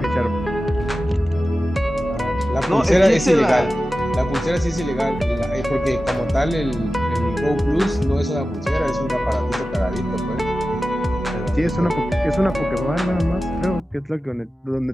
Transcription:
<<
  \new Staff \with { instrumentName = "Harp" } { \time 4/4 \key d \lydian \tempo 4 = 139 r1 | r1 | r1 | r1 |
r1 | b''8 d''8 fis'8 d'8 b4 b''8 d''8 | b''8 d''8 fis'8 d'8 b4 b''8 d''8 | gis''8 e''8 e'8 d'8 gis4 gis''8 e''8 | }
  \new Staff \with { instrumentName = "Clean electric guitar" } { \time 4/4 \key d \lydian b'4 gis'2. | cis''4 b'2 r4 | a'4 b'2~ b'8 a'8 | d''4 cis''2 r4 |
b'4 gis'2. | cis''4 b'2 r4 | a'4 b'2~ b'8 a'8 | d''4 cis''2 r4 | }
  \new Staff \with { instrumentName = "Synth texture" } { \time 4/4 \key d \lydian << { <gis' e''>1 | <b' fis''>1~ | <b' fis''>1 | <gis' e''>1~ |
<gis' e''>1 | <b' fis''>1~ | <b' fis''>1 | <gis' e''>1 | } \\ { d'1 | d'1~ | d'1~ | d'1~ |
d'1~ | d'1~ | d'1 | d'1 | } >> }
  \new Staff \with { instrumentName = "Ambient pad" } { \clef bass \time 4/4 \key d \lydian << { <e gis e'>1 | <fis a fis'>1~ | <fis a fis'>1 | <e gis e'>1~ |
<e gis e'>1 | <fis a fis'>1~ | <fis a fis'>1 | <e gis e'>1 | } \\ { <d b>1~ | <d b>1~ | <d b>1 | <d b>1~ |
<d b>1~ | <d b>1~ | <d b>1~ | <d b>1 | } >> }
  \new Staff \with { instrumentName = "808-style bass" } { \clef bass \time 4/4 \key d \lydian e,8. e,,8. e,,8. e,16 e,4. | d,,4~ d,,16 d,8~ d,32 d,,8~ d,,32 d,,4.~ | d,,4. d,,4 d,,4. | e,,2~ e,,8 e,,4. |
e,8. e,,8. e,,8. e,16 e,8 r4 | d,,4~ d,,16 d,8~ d,32 d,,8~ d,,32 d,,4.~ | d,,4. d,,4 d,,4. | e,,2~ e,,8 e,,4. | }
  \new DrumStaff \with { instrumentName = "Drums" } \drummode { \time 4/4 r4 r8 bd8 hc8 bd8 r4 | <hh bd>8 hh8 hh8 hh8 <hc hh>8 <hh bd>8 hh8 hh8 | hh8 hh8 hh8 <hh bd>8 <hc hh>8 <hh bd>8 hh8 hh8 | <hh bd>8 hh8 hh8 hh8 <hc hh>8 <hh bd>8 hh8 hh8 |
hh8 hh8 hh8 <hh bd>8 <hc hh>8 <hh bd>8 r4 | <hh bd>8 hh8 hh8 hh8 <hc hh>8 <hh bd>8 hh8 hh8 | hh8 hh8 hh8 <hh bd>8 <hc hh>8 <hh bd>8 hh8 hh8 | <hh bd>8 hh8 hh8 hh8 <hc hh>8 <hh bd>8 hh8 hh8 | }
>>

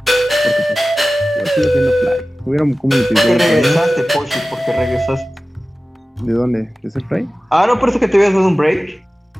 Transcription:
\new Staff \with { instrumentName = "Pan flute" } { \time 6/8 \key b \phrygian \tempo 4. = 84 b'8 d''4 e''8 d''4 | b'4. r4. | b'8 d''8 dis''8 b'4 d''8 | e''2 r4 |
r2. | r2. | }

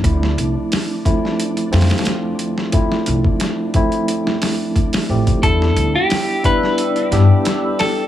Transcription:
<<
  \new Staff \with { instrumentName = "Ambient pad" } { \time 4/4 \key d \dorian \tempo 4 = 89 r1 | r1 | <d'' g'' e'''>1 | }
  \new Staff \with { instrumentName = "Clean electric guitar" } { \time 4/4 \key d \dorian r1 | r1 | a'8. g'8. b'2 a'8 | }
  \new Staff \with { instrumentName = "Synth texture" } { \time 4/4 \key d \dorian d'1~ | d'1 | d'1 | }
  \new Staff \with { instrumentName = "Tine electric piano" } { \time 4/4 \key d \dorian <f a c' e'>4. <f a c' e'>4 <f a c' f'>8 r4 | <f a c' e'>4. <f a c' e'>2 <f a c' g'>8 | <g b d' e'>4. <g b d' e'>4 <g b d' g'>8 r4 | }
  \new Staff \with { instrumentName = "Upright bass" } { \clef bass \time 4/4 \key d \dorian d,8 c,8 r4. f,8 r4 | r8 c,8 r2 r8 a,,8 | e,8 d,8 r4. g,8 r4 | }
  \new DrumStaff \with { instrumentName = "Drums" } \drummode { \time 4/4 <hh bd>16 sn16 hh8 <hho sn>8 <hh bd>16 sn16 hh16 hh16 <hho sn>32 <hho sn>32 <hho sn>32 <hho sn>32 <hh sn>8 hh16 sn16 | <hh bd>16 sn16 hh16 bd16 <hh sn>8 <hh bd>16 hh16 hh16 sn16 <hho sn>8 <hh bd>16 <hho sn>8 <hh bd>16 | <hh bd>16 sn16 hh8 <hho sn>8 <hh bd>16 sn16 hh16 hh16 <hh sn>8 <hh sn>8 <hho sn>8 | }
>>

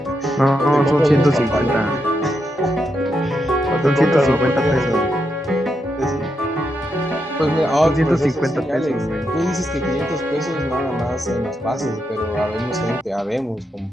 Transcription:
<<
  \new Staff \with { instrumentName = "Flute" } { \time 4/4 \key e \mixolydian \tempo 4 = 166 cis'''8 gis''8 cis'''8 d'''8 cis'''8 r4 e''8 | cis'''8 gis''8 cis'''8 d'''8 cis'''8 r4 e''8 | r8 gis''8 b''8 cis'''8 b''8 r4 e''8 | r8 gis''8 b''8 cis'''8 b''8 r4 e''8 |
r8 gis''8 r8 d'''8 cis'''8 r4 e''8 | r8 gis''8 r8 d'''8 cis'''8 r4 e''8 | r4. cis'''8 b''8 r4 e''8 | r4. cis'''8 b''8 r4 e''8 |
r4. d'''8 r4. e''8 | }
  \new Staff \with { instrumentName = "Marimba" } { \time 4/4 \key e \mixolydian cis''8 fis''8 cis''8 gis'8 fis''8 d''8 cis''8 d''8 | cis''8 fis''8 cis''8 gis'8 fis''8 d''8 cis''8 d''8 | b'8 fis''8 b'8 gis'8 fis''8 cis''8 b'8 cis''8 | b'8 fis''8 b'8 gis'8 fis''8 cis''8 b'8 cis''8 |
cis''8 fis''8 cis''8 gis'8 fis''8 d''8 cis''8 d''8 | cis''8 fis''8 cis''8 gis'8 fis''8 d''8 cis''8 d''8 | b'8 fis''8 b'8 gis'8 fis''8 cis''8 b'8 cis''8 | b'8 fis''8 b'8 gis'8 fis''8 cis''8 b'8 cis''8 |
cis''8 fis''8 cis''8 gis'8 fis''8 d''8 cis''8 d''8 | }
  \new Staff \with { instrumentName = "String section" } { \time 4/4 \key e \mixolydian <gis' d''>1~ | <gis' d''>2.~ <gis' d''>8 r8 | <gis' cis''>1~ | <gis' cis''>2.~ <gis' cis''>8 r8 |
<gis' d''>1~ | <gis' d''>2.~ <gis' d''>8 r8 | <gis' cis''>1~ | <gis' cis''>2.~ <gis' cis''>8 r8 |
<gis' d''>1 | }
  \new Staff \with { instrumentName = "Grand piano" } { \time 4/4 \key e \mixolydian cis'8 gis'8 r8 e'8 gis'8 r8 fis'8 r8 | cis'8 gis'8 r8 e'8 gis'8 r8 fis'8 r8 | cis'8 a'8 r8 fis'8 a'8 r8 gis'8 r8 | cis'8 a'8 r8 fis'8 a'8 r8 gis'8 r8 |
cis'8 gis'8 r8 e'8 gis'8 r8 fis'8 r8 | cis'8 gis'8 r8 e'8 gis'8 r8 fis'8 r8 | cis'8 a'8 r8 fis'8 a'8 r8 gis'8 r8 | cis'8 a'8 r8 fis'8 a'8 r8 gis'8 r8 |
cis'8 gis'8 r4 gis'8 r8 fis'8 r8 | }
  \new Staff \with { instrumentName = "Oboe" } { \time 4/4 \key e \mixolydian d'8 d'8 d'8 d'8 d'8 d'8 d'8 d'8 | d'8 d'8 d'8 d'8 d'8 d'8 d'8 r8 | cis'8 cis'8 cis'8 cis'8 cis'8 cis'8 cis'8 cis'8 | cis'8 cis'8 cis'8 cis'8 cis'8 cis'8 cis'8 r8 |
d'8 d'8 d'8 d'8 d'8 d'8 d'8 d'8 | d'8 d'8 d'8 d'8 d'8 d'8 d'8 r8 | cis'8 cis'8 cis'8 cis'8 cis'8 cis'8 cis'8 cis'8 | cis'8 cis'8 cis'8 cis'8 cis'8 cis'8 cis'8 r8 |
d'8 d'8 d'8 d'8 d'8 d'8 d'8 d'8 | }
  \new Staff \with { instrumentName = "Cello" } { \clef bass \time 4/4 \key e \mixolydian r8 d8 cis8 r8 d8 r8 e8 b8 | r8 d8 cis8 r8 d8 r8 e8 b8 | r8 e8 cis8 r8 e8 r8 fis8 b8 | r8 e8 cis8 r8 e8 r8 fis8 b8 |
r8 d8 cis8 r8 d8 r8 e8 b8 | r8 d8 cis8 r8 d8 r8 e8 b8 | r8 e8 cis8 r8 e8 r8 fis8 b8 | r8 e8 cis8 r8 e8 r8 fis8 b8 |
r8 d8 r4 d8 r8 e8 b8 | }
>>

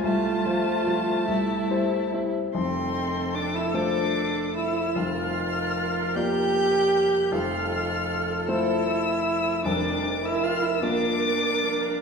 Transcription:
<<
  \new Staff \with { instrumentName = "Violin" } { \time 6/8 \key f \major \tempo 4. = 50 a''2~ a''8 r8 | c'''4 d'''16 e'''16 d'''4 e'''8 | f'''4. g'''4. | f'''4. e'''4. |
d'''8. e'''16 f'''16 e'''16 d'''4. | }
  \new Staff \with { instrumentName = "Viola" } { \time 6/8 \key f \major f'4. e'4~ e'16 r16 | a'2. | bes'2. | a'2. |
bes'2. | }
  \new Staff \with { instrumentName = "Cello" } { \time 6/8 \key f \major a2~ a8 r8 | c'4 d'16 e'16 d'4 e'8 | f'4. g'4. | f'4. e'4. |
d'8. e'16 f'16 e'16 d'4. | }
  \new Staff \with { instrumentName = "Grand piano" } { \time 6/8 \key f \major c,8 <f f' c''>8 <f f' c''>8 c,8 <g e' c''>8 <g e' c''>8 | <f,, f,>4. <a f' c''>4. | <f,, f,>4. <bes f' d''>4. | <f,, f,>4. <a f' c''>4. |
<f,, f,>4. <bes f' bes'>4. | }
>>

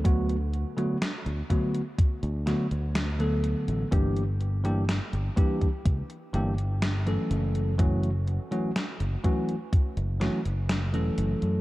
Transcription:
<<
  \new Staff \with { instrumentName = "Tine electric piano" } { \time 4/4 \key fis \phrygian \tempo 4 = 62 <d fis a b fis'>16 r8 <d fis a b fis'>16 r8 <d fis a b fis'>16 r8. <d fis a b fis'>16 r8 <d fis a b a'>8. | <e g bes d' g'>16 r8 <e g bes d' g'>16 r8 <e g bes d' g'>16 r8. <e g bes d' g'>16 r8 <e fis a cis' a'>8. | <e fis a cis' fis'>16 r8 <e fis a cis' fis'>16 r8 <e fis a cis' fis'>16 r8. <e fis a cis' fis'>16 r8 <e fis a cis' a'>8. | }
  \new Staff \with { instrumentName = "Fingered electric bass" } { \clef bass \time 4/4 \key fis \phrygian d,8 r8. d,16 r8. d,16 r16 d,8. r16 a,,16 | g,,4 r16 g,,16 r8 cis,16 r16 g,,8. r16 fis,,8~ | fis,,8 r8. fis,,16 r8. fis,,16 r16 fis,,8 e,,16 fis,,16 fis,16 | }
  \new DrumStaff \with { instrumentName = "Drums" } \drummode { \time 4/4 <hh bd>16 hh16 hh16 hh16 <hh sn>16 hh16 <hh bd>16 hh16 <hh bd>16 hh16 <hh sn>16 hh16 <hh sn>16 hh16 hh16 hh16 | <hh bd>16 hh16 hh16 hh16 <hh sn>16 hh16 <hh bd>16 <hh bd>16 <hh bd>16 hh16 hh16 hh16 <hh sn>16 hh16 hh16 hh16 | <hh bd>16 hh16 hh16 hh16 <hh sn>16 hh16 <hh bd>16 hh16 <hh bd>16 hh16 <hh sn>16 hh16 <hh sn>16 hh16 hh16 hh16 | }
>>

